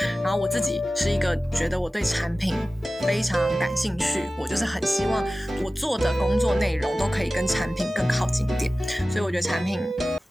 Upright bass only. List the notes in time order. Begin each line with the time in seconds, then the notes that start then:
0.01 A#1
1.01 F1
2.01 A1
3.00 B1
3.50 C2
3.99 D2
4.99 G1
5.98 C2
6.98 G1
7.98 B1
8.98 F#2
9.98 E2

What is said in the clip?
然后我自己是一个觉得我对产品非常感兴趣，我就是很希望我做的工作内容都可以跟产品更靠近点，所以我觉得产品